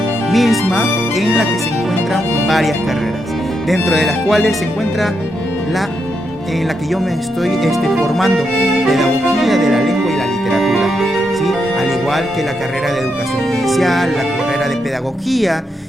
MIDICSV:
0, 0, Header, 1, 5, 480
1, 0, Start_track
1, 0, Key_signature, -2, "major"
1, 0, Tempo, 508475
1, 676, Time_signature, 3, 2, 24, 8
1, 4030, Tempo, 528634
1, 6910, Tempo, 508906
1, 10270, Tempo, 530973
1, 12190, Tempo, 513699
1, 13833, End_track
2, 0, Start_track
2, 0, Title_t, "Violin"
2, 0, Program_c, 0, 40
2, 69, Note_on_c, 0, 77, 84
2, 187, Note_on_c, 0, 79, 72
2, 201, Note_off_c, 0, 77, 0
2, 422, Note_on_c, 0, 82, 86
2, 436, Note_off_c, 0, 79, 0
2, 556, Note_on_c, 0, 84, 87
2, 570, Note_off_c, 0, 82, 0
2, 660, Note_off_c, 0, 84, 0
2, 666, Note_on_c, 0, 86, 105
2, 1026, Note_off_c, 0, 86, 0
2, 1044, Note_on_c, 0, 84, 80
2, 1091, Note_off_c, 0, 84, 0
2, 1149, Note_on_c, 0, 82, 99
2, 1503, Note_off_c, 0, 82, 0
2, 1517, Note_on_c, 0, 81, 86
2, 1614, Note_off_c, 0, 81, 0
2, 1620, Note_on_c, 0, 79, 83
2, 1695, Note_off_c, 0, 79, 0
2, 1854, Note_on_c, 0, 77, 85
2, 1905, Note_off_c, 0, 77, 0
2, 1982, Note_on_c, 0, 79, 82
2, 2098, Note_off_c, 0, 79, 0
2, 2104, Note_on_c, 0, 77, 86
2, 2458, Note_off_c, 0, 77, 0
2, 2467, Note_on_c, 0, 79, 71
2, 2515, Note_off_c, 0, 79, 0
2, 2577, Note_on_c, 0, 77, 81
2, 2653, Note_off_c, 0, 77, 0
2, 3531, Note_on_c, 0, 81, 93
2, 3918, Note_on_c, 0, 79, 68
2, 3932, Note_off_c, 0, 81, 0
2, 4026, Note_off_c, 0, 79, 0
2, 4031, Note_on_c, 0, 77, 83
2, 4255, Note_on_c, 0, 75, 72
2, 4269, Note_off_c, 0, 77, 0
2, 4391, Note_on_c, 0, 74, 64
2, 4405, Note_off_c, 0, 75, 0
2, 4493, Note_off_c, 0, 74, 0
2, 4499, Note_on_c, 0, 72, 64
2, 4855, Note_off_c, 0, 72, 0
2, 4867, Note_on_c, 0, 70, 53
2, 4982, Note_off_c, 0, 70, 0
2, 4987, Note_on_c, 0, 70, 66
2, 5478, Note_on_c, 0, 69, 53
2, 5492, Note_off_c, 0, 70, 0
2, 5957, Note_off_c, 0, 69, 0
2, 6909, Note_on_c, 0, 74, 71
2, 7137, Note_off_c, 0, 74, 0
2, 7159, Note_on_c, 0, 77, 67
2, 7207, Note_off_c, 0, 77, 0
2, 7284, Note_on_c, 0, 79, 65
2, 7331, Note_off_c, 0, 79, 0
2, 7408, Note_on_c, 0, 77, 68
2, 7483, Note_off_c, 0, 77, 0
2, 7647, Note_on_c, 0, 82, 78
2, 7722, Note_off_c, 0, 82, 0
2, 7886, Note_on_c, 0, 81, 90
2, 8235, Note_off_c, 0, 81, 0
2, 8257, Note_on_c, 0, 79, 78
2, 8301, Note_off_c, 0, 79, 0
2, 8368, Note_on_c, 0, 77, 93
2, 8595, Note_off_c, 0, 77, 0
2, 8601, Note_on_c, 0, 77, 88
2, 8714, Note_off_c, 0, 77, 0
2, 8727, Note_on_c, 0, 75, 73
2, 8771, Note_off_c, 0, 75, 0
2, 8842, Note_on_c, 0, 74, 77
2, 9302, Note_off_c, 0, 74, 0
2, 9796, Note_on_c, 0, 74, 79
2, 9872, Note_off_c, 0, 74, 0
2, 10036, Note_on_c, 0, 77, 76
2, 10082, Note_off_c, 0, 77, 0
2, 10154, Note_on_c, 0, 79, 56
2, 10202, Note_off_c, 0, 79, 0
2, 10286, Note_on_c, 0, 81, 72
2, 10383, Note_off_c, 0, 81, 0
2, 10388, Note_on_c, 0, 82, 71
2, 10460, Note_off_c, 0, 82, 0
2, 10636, Note_on_c, 0, 79, 64
2, 10746, Note_off_c, 0, 79, 0
2, 10751, Note_on_c, 0, 82, 72
2, 11225, Note_off_c, 0, 82, 0
2, 11246, Note_on_c, 0, 81, 59
2, 11725, Note_on_c, 0, 82, 65
2, 11739, Note_off_c, 0, 81, 0
2, 11839, Note_off_c, 0, 82, 0
2, 11844, Note_on_c, 0, 84, 61
2, 11890, Note_off_c, 0, 84, 0
2, 11954, Note_on_c, 0, 86, 64
2, 12001, Note_off_c, 0, 86, 0
2, 12082, Note_on_c, 0, 87, 63
2, 12186, Note_off_c, 0, 87, 0
2, 12192, Note_on_c, 0, 86, 73
2, 12316, Note_on_c, 0, 84, 70
2, 12330, Note_off_c, 0, 86, 0
2, 12420, Note_off_c, 0, 84, 0
2, 12426, Note_on_c, 0, 82, 59
2, 12474, Note_off_c, 0, 82, 0
2, 12550, Note_on_c, 0, 81, 61
2, 12654, Note_off_c, 0, 81, 0
2, 12659, Note_on_c, 0, 79, 76
2, 12734, Note_off_c, 0, 79, 0
2, 12897, Note_on_c, 0, 81, 63
2, 13013, Note_on_c, 0, 82, 62
2, 13027, Note_off_c, 0, 81, 0
2, 13130, Note_off_c, 0, 82, 0
2, 13135, Note_on_c, 0, 81, 71
2, 13372, Note_on_c, 0, 86, 67
2, 13386, Note_off_c, 0, 81, 0
2, 13620, Note_off_c, 0, 86, 0
2, 13833, End_track
3, 0, Start_track
3, 0, Title_t, "Violin"
3, 0, Program_c, 1, 40
3, 0, Note_on_c, 1, 67, 62
3, 178, Note_off_c, 1, 67, 0
3, 195, Note_on_c, 1, 67, 60
3, 667, Note_off_c, 1, 67, 0
3, 673, Note_on_c, 1, 70, 57
3, 786, Note_on_c, 1, 74, 51
3, 800, Note_off_c, 1, 70, 0
3, 921, Note_on_c, 1, 70, 53
3, 935, Note_off_c, 1, 74, 0
3, 1029, Note_on_c, 1, 74, 59
3, 1043, Note_off_c, 1, 70, 0
3, 1153, Note_off_c, 1, 74, 0
3, 1173, Note_on_c, 1, 70, 54
3, 1283, Note_on_c, 1, 74, 55
3, 1297, Note_off_c, 1, 70, 0
3, 1408, Note_on_c, 1, 70, 56
3, 1422, Note_off_c, 1, 74, 0
3, 1528, Note_on_c, 1, 74, 47
3, 1542, Note_off_c, 1, 70, 0
3, 1631, Note_off_c, 1, 74, 0
3, 1636, Note_on_c, 1, 70, 50
3, 1765, Note_on_c, 1, 74, 50
3, 1779, Note_off_c, 1, 70, 0
3, 1884, Note_on_c, 1, 70, 56
3, 1898, Note_off_c, 1, 74, 0
3, 2009, Note_on_c, 1, 74, 54
3, 2023, Note_off_c, 1, 70, 0
3, 2118, Note_off_c, 1, 74, 0
3, 2126, Note_on_c, 1, 70, 62
3, 2242, Note_on_c, 1, 74, 53
3, 2256, Note_off_c, 1, 70, 0
3, 2359, Note_on_c, 1, 70, 54
3, 2373, Note_off_c, 1, 74, 0
3, 2491, Note_on_c, 1, 74, 53
3, 2505, Note_off_c, 1, 70, 0
3, 2600, Note_off_c, 1, 74, 0
3, 2605, Note_on_c, 1, 70, 50
3, 2722, Note_on_c, 1, 74, 55
3, 2736, Note_off_c, 1, 70, 0
3, 2848, Note_on_c, 1, 70, 48
3, 2862, Note_off_c, 1, 74, 0
3, 2968, Note_on_c, 1, 74, 46
3, 2983, Note_off_c, 1, 70, 0
3, 3076, Note_off_c, 1, 74, 0
3, 3081, Note_on_c, 1, 67, 51
3, 3197, Note_on_c, 1, 63, 54
3, 3211, Note_off_c, 1, 67, 0
3, 3304, Note_on_c, 1, 67, 49
3, 3318, Note_off_c, 1, 63, 0
3, 3437, Note_on_c, 1, 63, 47
3, 3451, Note_off_c, 1, 67, 0
3, 3552, Note_off_c, 1, 63, 0
3, 3556, Note_on_c, 1, 65, 52
3, 3674, Note_on_c, 1, 69, 45
3, 3688, Note_off_c, 1, 65, 0
3, 3791, Note_on_c, 1, 65, 47
3, 3805, Note_off_c, 1, 69, 0
3, 3915, Note_on_c, 1, 69, 43
3, 3929, Note_off_c, 1, 65, 0
3, 4025, Note_off_c, 1, 69, 0
3, 4031, Note_on_c, 1, 65, 41
3, 4153, Note_on_c, 1, 69, 46
3, 4167, Note_off_c, 1, 65, 0
3, 4270, Note_on_c, 1, 65, 41
3, 4284, Note_off_c, 1, 69, 0
3, 4388, Note_on_c, 1, 69, 42
3, 4401, Note_off_c, 1, 65, 0
3, 4500, Note_off_c, 1, 69, 0
3, 4506, Note_on_c, 1, 62, 36
3, 4625, Note_on_c, 1, 67, 40
3, 4639, Note_off_c, 1, 62, 0
3, 4741, Note_on_c, 1, 62, 37
3, 4754, Note_off_c, 1, 67, 0
3, 4876, Note_on_c, 1, 67, 37
3, 4889, Note_off_c, 1, 62, 0
3, 4987, Note_off_c, 1, 67, 0
3, 4992, Note_on_c, 1, 65, 39
3, 5111, Note_on_c, 1, 69, 35
3, 5125, Note_off_c, 1, 65, 0
3, 5217, Note_on_c, 1, 65, 35
3, 5231, Note_off_c, 1, 69, 0
3, 5345, Note_on_c, 1, 69, 38
3, 5358, Note_off_c, 1, 65, 0
3, 5461, Note_off_c, 1, 69, 0
3, 5467, Note_on_c, 1, 65, 36
3, 5587, Note_on_c, 1, 69, 36
3, 5600, Note_off_c, 1, 65, 0
3, 5713, Note_on_c, 1, 65, 35
3, 5727, Note_off_c, 1, 69, 0
3, 5839, Note_on_c, 1, 69, 33
3, 5852, Note_off_c, 1, 65, 0
3, 5951, Note_off_c, 1, 69, 0
3, 5957, Note_on_c, 1, 65, 36
3, 6074, Note_on_c, 1, 69, 37
3, 6087, Note_off_c, 1, 65, 0
3, 6194, Note_on_c, 1, 65, 36
3, 6208, Note_off_c, 1, 69, 0
3, 6301, Note_on_c, 1, 69, 39
3, 6315, Note_off_c, 1, 65, 0
3, 6428, Note_off_c, 1, 69, 0
3, 6434, Note_on_c, 1, 77, 65
3, 9267, Note_off_c, 1, 77, 0
3, 9296, Note_on_c, 1, 82, 80
3, 9744, Note_off_c, 1, 82, 0
3, 9780, Note_on_c, 1, 82, 67
3, 10747, Note_on_c, 1, 77, 55
3, 10760, Note_off_c, 1, 82, 0
3, 11218, Note_off_c, 1, 77, 0
3, 11224, Note_on_c, 1, 77, 55
3, 11985, Note_off_c, 1, 77, 0
3, 12198, Note_on_c, 1, 79, 63
3, 13158, Note_on_c, 1, 77, 52
3, 13172, Note_off_c, 1, 79, 0
3, 13631, Note_off_c, 1, 77, 0
3, 13637, Note_on_c, 1, 74, 66
3, 13712, Note_off_c, 1, 74, 0
3, 13833, End_track
4, 0, Start_track
4, 0, Title_t, "Cello"
4, 0, Program_c, 2, 42
4, 0, Note_on_c, 2, 46, 69
4, 642, Note_off_c, 2, 46, 0
4, 664, Note_on_c, 2, 46, 74
4, 1095, Note_off_c, 2, 46, 0
4, 1149, Note_on_c, 2, 46, 66
4, 1573, Note_off_c, 2, 46, 0
4, 1622, Note_on_c, 2, 46, 63
4, 2047, Note_off_c, 2, 46, 0
4, 2098, Note_on_c, 2, 38, 72
4, 2526, Note_off_c, 2, 38, 0
4, 2577, Note_on_c, 2, 38, 68
4, 3006, Note_off_c, 2, 38, 0
4, 3065, Note_on_c, 2, 39, 58
4, 3489, Note_off_c, 2, 39, 0
4, 3547, Note_on_c, 2, 41, 67
4, 3972, Note_off_c, 2, 41, 0
4, 4029, Note_on_c, 2, 41, 56
4, 4447, Note_off_c, 2, 41, 0
4, 4501, Note_on_c, 2, 43, 48
4, 4927, Note_off_c, 2, 43, 0
4, 4982, Note_on_c, 2, 41, 47
4, 5410, Note_off_c, 2, 41, 0
4, 5473, Note_on_c, 2, 41, 46
4, 5897, Note_off_c, 2, 41, 0
4, 5951, Note_on_c, 2, 41, 47
4, 6379, Note_off_c, 2, 41, 0
4, 6912, Note_on_c, 2, 62, 72
4, 7151, Note_on_c, 2, 65, 74
4, 7165, Note_off_c, 2, 62, 0
4, 7274, Note_off_c, 2, 65, 0
4, 7290, Note_on_c, 2, 67, 79
4, 7394, Note_off_c, 2, 67, 0
4, 7399, Note_on_c, 2, 65, 81
4, 7475, Note_off_c, 2, 65, 0
4, 7641, Note_on_c, 2, 70, 85
4, 7875, Note_off_c, 2, 70, 0
4, 7879, Note_on_c, 2, 69, 103
4, 8232, Note_off_c, 2, 69, 0
4, 8247, Note_on_c, 2, 67, 89
4, 8293, Note_off_c, 2, 67, 0
4, 8353, Note_on_c, 2, 65, 104
4, 8429, Note_off_c, 2, 65, 0
4, 8597, Note_on_c, 2, 65, 96
4, 8711, Note_off_c, 2, 65, 0
4, 8725, Note_on_c, 2, 63, 91
4, 8820, Note_off_c, 2, 63, 0
4, 8826, Note_on_c, 2, 62, 89
4, 9294, Note_off_c, 2, 62, 0
4, 9774, Note_on_c, 2, 62, 92
4, 10021, Note_on_c, 2, 65, 86
4, 10036, Note_off_c, 2, 62, 0
4, 10156, Note_on_c, 2, 67, 76
4, 10170, Note_off_c, 2, 65, 0
4, 10267, Note_on_c, 2, 69, 79
4, 10281, Note_off_c, 2, 67, 0
4, 10388, Note_on_c, 2, 70, 79
4, 10402, Note_off_c, 2, 69, 0
4, 10627, Note_off_c, 2, 70, 0
4, 10637, Note_on_c, 2, 67, 71
4, 10749, Note_on_c, 2, 70, 77
4, 10762, Note_off_c, 2, 67, 0
4, 11233, Note_on_c, 2, 69, 68
4, 11247, Note_off_c, 2, 70, 0
4, 11705, Note_off_c, 2, 69, 0
4, 11710, Note_on_c, 2, 70, 68
4, 11758, Note_off_c, 2, 70, 0
4, 11835, Note_on_c, 2, 72, 61
4, 11947, Note_on_c, 2, 74, 72
4, 11961, Note_off_c, 2, 72, 0
4, 12076, Note_on_c, 2, 75, 73
4, 12089, Note_off_c, 2, 74, 0
4, 12191, Note_on_c, 2, 74, 82
4, 12205, Note_off_c, 2, 75, 0
4, 12309, Note_off_c, 2, 74, 0
4, 12321, Note_on_c, 2, 72, 72
4, 12427, Note_on_c, 2, 70, 78
4, 12441, Note_off_c, 2, 72, 0
4, 12559, Note_on_c, 2, 69, 75
4, 12573, Note_off_c, 2, 70, 0
4, 12670, Note_on_c, 2, 67, 81
4, 12684, Note_off_c, 2, 69, 0
4, 12904, Note_on_c, 2, 69, 73
4, 12918, Note_off_c, 2, 67, 0
4, 13030, Note_on_c, 2, 70, 78
4, 13044, Note_off_c, 2, 69, 0
4, 13144, Note_on_c, 2, 69, 80
4, 13158, Note_off_c, 2, 70, 0
4, 13387, Note_on_c, 2, 74, 74
4, 13401, Note_off_c, 2, 69, 0
4, 13628, Note_off_c, 2, 74, 0
4, 13833, End_track
5, 0, Start_track
5, 0, Title_t, "Viola"
5, 0, Program_c, 3, 41
5, 0, Note_on_c, 3, 62, 61
5, 183, Note_off_c, 3, 62, 0
5, 188, Note_on_c, 3, 62, 68
5, 664, Note_off_c, 3, 62, 0
5, 671, Note_on_c, 3, 65, 58
5, 790, Note_on_c, 3, 62, 53
5, 804, Note_off_c, 3, 65, 0
5, 914, Note_on_c, 3, 65, 58
5, 928, Note_off_c, 3, 62, 0
5, 1030, Note_on_c, 3, 62, 53
5, 1044, Note_off_c, 3, 65, 0
5, 1147, Note_off_c, 3, 62, 0
5, 1153, Note_on_c, 3, 65, 55
5, 1274, Note_on_c, 3, 62, 56
5, 1288, Note_off_c, 3, 65, 0
5, 1391, Note_on_c, 3, 65, 50
5, 1405, Note_off_c, 3, 62, 0
5, 1508, Note_on_c, 3, 62, 55
5, 1522, Note_off_c, 3, 65, 0
5, 1625, Note_off_c, 3, 62, 0
5, 1631, Note_on_c, 3, 65, 57
5, 1745, Note_on_c, 3, 62, 54
5, 1759, Note_off_c, 3, 65, 0
5, 1858, Note_on_c, 3, 65, 53
5, 1872, Note_off_c, 3, 62, 0
5, 1981, Note_on_c, 3, 62, 54
5, 1996, Note_off_c, 3, 65, 0
5, 2098, Note_off_c, 3, 62, 0
5, 2104, Note_on_c, 3, 65, 55
5, 2218, Note_on_c, 3, 62, 53
5, 2232, Note_off_c, 3, 65, 0
5, 2350, Note_on_c, 3, 65, 57
5, 2364, Note_off_c, 3, 62, 0
5, 2473, Note_on_c, 3, 62, 50
5, 2487, Note_off_c, 3, 65, 0
5, 2585, Note_off_c, 3, 62, 0
5, 2591, Note_on_c, 3, 65, 54
5, 2709, Note_on_c, 3, 62, 55
5, 2723, Note_off_c, 3, 65, 0
5, 2834, Note_on_c, 3, 65, 48
5, 2848, Note_off_c, 3, 62, 0
5, 2955, Note_on_c, 3, 62, 49
5, 2969, Note_off_c, 3, 65, 0
5, 3071, Note_off_c, 3, 62, 0
5, 3075, Note_on_c, 3, 63, 50
5, 3204, Note_on_c, 3, 60, 52
5, 3218, Note_off_c, 3, 63, 0
5, 3318, Note_on_c, 3, 63, 47
5, 3332, Note_off_c, 3, 60, 0
5, 3437, Note_on_c, 3, 60, 49
5, 3451, Note_off_c, 3, 63, 0
5, 3549, Note_off_c, 3, 60, 0
5, 3554, Note_on_c, 3, 57, 54
5, 3676, Note_on_c, 3, 60, 47
5, 3690, Note_off_c, 3, 57, 0
5, 3792, Note_on_c, 3, 57, 52
5, 3806, Note_off_c, 3, 60, 0
5, 3909, Note_on_c, 3, 60, 47
5, 3923, Note_off_c, 3, 57, 0
5, 4030, Note_off_c, 3, 60, 0
5, 4037, Note_on_c, 3, 57, 44
5, 4149, Note_on_c, 3, 60, 45
5, 4163, Note_off_c, 3, 57, 0
5, 4270, Note_on_c, 3, 57, 40
5, 4284, Note_off_c, 3, 60, 0
5, 4384, Note_on_c, 3, 60, 39
5, 4398, Note_off_c, 3, 57, 0
5, 4498, Note_off_c, 3, 60, 0
5, 4503, Note_on_c, 3, 55, 41
5, 4625, Note_on_c, 3, 58, 39
5, 4639, Note_off_c, 3, 55, 0
5, 4742, Note_on_c, 3, 55, 38
5, 4756, Note_off_c, 3, 58, 0
5, 4868, Note_on_c, 3, 58, 38
5, 4882, Note_off_c, 3, 55, 0
5, 4979, Note_off_c, 3, 58, 0
5, 4985, Note_on_c, 3, 57, 36
5, 5098, Note_on_c, 3, 60, 37
5, 5111, Note_off_c, 3, 57, 0
5, 5225, Note_on_c, 3, 57, 39
5, 5238, Note_off_c, 3, 60, 0
5, 5352, Note_on_c, 3, 60, 35
5, 5366, Note_off_c, 3, 57, 0
5, 5459, Note_off_c, 3, 60, 0
5, 5464, Note_on_c, 3, 57, 35
5, 5586, Note_on_c, 3, 60, 39
5, 5600, Note_off_c, 3, 57, 0
5, 5709, Note_on_c, 3, 57, 35
5, 5723, Note_off_c, 3, 60, 0
5, 5832, Note_on_c, 3, 60, 34
5, 5846, Note_off_c, 3, 57, 0
5, 5953, Note_off_c, 3, 60, 0
5, 5959, Note_on_c, 3, 57, 37
5, 6083, Note_on_c, 3, 60, 34
5, 6097, Note_off_c, 3, 57, 0
5, 6196, Note_on_c, 3, 57, 37
5, 6210, Note_off_c, 3, 60, 0
5, 6315, Note_on_c, 3, 60, 35
5, 6329, Note_off_c, 3, 57, 0
5, 6424, Note_off_c, 3, 60, 0
5, 6429, Note_on_c, 3, 58, 60
5, 7837, Note_off_c, 3, 58, 0
5, 7874, Note_on_c, 3, 60, 76
5, 8814, Note_on_c, 3, 58, 80
5, 8828, Note_off_c, 3, 60, 0
5, 9285, Note_off_c, 3, 58, 0
5, 9291, Note_on_c, 3, 55, 83
5, 10704, Note_off_c, 3, 55, 0
5, 10736, Note_on_c, 3, 53, 62
5, 11974, Note_off_c, 3, 53, 0
5, 12183, Note_on_c, 3, 60, 60
5, 13149, Note_on_c, 3, 62, 65
5, 13163, Note_off_c, 3, 60, 0
5, 13612, Note_off_c, 3, 62, 0
5, 13617, Note_on_c, 3, 58, 66
5, 13833, Note_off_c, 3, 58, 0
5, 13833, End_track
0, 0, End_of_file